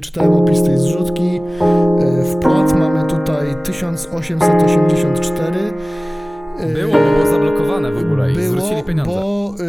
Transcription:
0.20 1.58 F3 medium
0.20 1.58 D#4 medium
0.20 1.58 G#4 medium
1.60 2.45 F3 medium
1.60 2.45 D#4 soft
1.60 2.45 G#4 medium
2.44 4.37 D#3 medium
2.44 4.37 C4 medium
2.44 4.37 A#4 medium
4.41 6.61 F3 medium
4.41 6.61 D#4 medium
4.41 6.62 G#4 medium
6.93 9.14 G#3 medium
6.93 9.14 D4 medium
6.93 9.14 A#4 medium

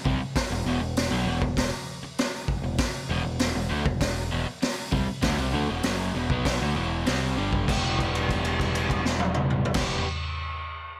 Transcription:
0.05 0.17 C2 medium
0.05 0.20 C3 medium
0.05 0.20 G3 loud
0.05 kick medium
0.18 muted picked electric bass stroke soft
0.18 muted overdriven electric guitar stroke medium
0.36 kick loud
0.36 snare loud
0.36 open hi-hat medium
0.50 0.63 E1 medium
0.50 0.65 E2 medium
0.50 0.67 B2 medium
0.64 0.79 E1 loud
0.64 0.81 E2 loud
0.64 0.81 B2 loud
0.80 1.09 E1 medium
0.80 1.06 E2 medium
0.80 1.06 B2 medium
0.97 snare loud
0.97 open hi-hat medium
1.11 1.25 B1 loud
1.11 1.26 B2 medium
1.11 1.27 F#3 medium
1.25 1.40 E1 loud
1.25 1.41 E2 medium
1.25 1.42 B2 medium
1.42 1.70 E1 medium
1.42 1.67 E2 medium
1.42 1.67 B2 medium
1.42 kick loud
1.57 kick loud
1.57 snare loud
1.57 open hi-hat medium
2.03 muted picked electric bass stroke soft
2.03 muted overdriven electric guitar stroke medium
2.18 snare loud
2.18 open hi-hat medium
2.48 kick medium
2.62 2.77 E1 medium
2.62 2.79 E2 medium
2.62 2.79 B2 medium
2.78 kick loud
2.78 snare loud
2.78 open hi-hat medium
3.09 3.23 E1 loud
3.09 3.24 E2 loud
3.09 3.23 B2 loud
3.24 3.39 E1 medium
3.24 3.39 E2 medium
3.24 3.39 B2 medium
3.39 3.54 E1 medium
3.39 3.54 E2 medium
3.39 3.54 B2 medium
3.39 snare loud
3.39 open hi-hat medium
3.55 3.69 E1 medium
3.55 3.71 E2 medium
3.55 3.69 B2 medium
3.69 3.85 D2 medium
3.69 3.84 D3 medium
3.69 3.85 A3 loud
3.85 4.00 E1 medium
3.85 4.00 E2 medium
3.85 4.00 B2 medium
3.85 kick loud
4.01 4.29 E1 medium
4.01 4.25 E2 medium
4.01 4.26 B2 medium
4.01 kick medium
4.01 snare loud
4.01 open hi-hat medium
4.31 4.46 E1 loud
4.31 4.46 E2 medium
4.31 4.46 B2 loud
4.47 muted overdriven electric guitar stroke medium
4.47 muted picked electric bass stroke soft
4.62 muted overdriven electric guitar stroke medium
4.62 muted picked electric bass stroke soft
4.62 snare loud
4.62 open hi-hat medium
4.92 5.07 C2 loud
4.92 5.06 C3 medium
4.92 5.07 G3 loud
4.92 kick medium
5.06 muted overdriven electric guitar stroke medium
5.06 muted picked electric bass stroke soft
5.22 5.37 D2 loud
5.22 5.37 D3 medium
5.22 5.38 A3 loud
5.22 kick loud
5.22 snare loud
5.22 open hi-hat medium
5.38 5.52 C2 loud
5.38 5.52 C3 medium
5.38 5.53 G3 loud
5.53 5.67 D2 loud
5.53 5.68 D3 loud
5.53 5.68 A3 loud
5.68 5.83 E1 loud
5.68 5.83 E2 medium
5.68 5.84 B2 loud
5.83 6.12 F#1 loud
5.83 6.13 F#2 loud
5.83 6.14 C#3 medium
5.83 6.14 F#3 medium
5.83 snare loud
5.83 open hi-hat medium
6.14 6.29 E1 medium
6.14 6.29 E2 medium
6.14 6.29 B2 medium
6.30 6.58 B1 loud
6.30 6.60 B2 medium
6.30 6.60 F#3 loud
6.30 6.60 B3 loud
6.30 kick medium
6.45 kick loud
6.45 snare loud
6.45 open hi-hat medium
6.61 6.75 D2 loud
6.61 6.75 D3 medium
6.61 6.76 A3 loud
6.74 7.04 E1 loud
6.74 7.05 E2 loud
6.74 7.05 B2 loud
6.74 7.06 E3 loud
7.06 7.36 C2 loud
7.06 7.36 C3 medium
7.06 7.36 G3 loud
7.06 7.36 C4 medium
7.06 snare loud
7.06 open hi-hat medium
7.36 7.65 G1 medium
7.36 7.66 G2 medium
7.36 7.67 D3 loud
7.36 7.67 G3 loud
7.53 kick medium
7.67 9.65 E1 loud
7.67 9.75 E2 medium
7.67 9.75 B2 medium
7.67 9.77 E3 loud
7.67 9.77 G3 loud
7.67 9.78 B3 medium
7.67 9.79 G4 loud
7.67 kick loud
7.67 crash medium
7.99 kick medium
7.99 crash soft
8.15 crash soft
8.29 kick medium
8.29 crash soft
8.45 crash soft
8.60 kick medium
8.60 crash soft
8.75 crash medium
8.90 kick medium
8.90 crash medium
9.06 snare loud
9.20 high tom loud
9.35 mid tom loud
9.50 mid tom medium
9.65 floor tom loud
9.74 10.01 E1 medium
9.74 10.04 E2 medium
9.74 10.04 B2 medium
9.74 10.04 E3 loud
9.74 10.05 G3 loud
9.74 kick loud
9.74 snare loud
9.74 crash loud
9.78 10.05 B3 loud
9.78 10.05 G4 loud

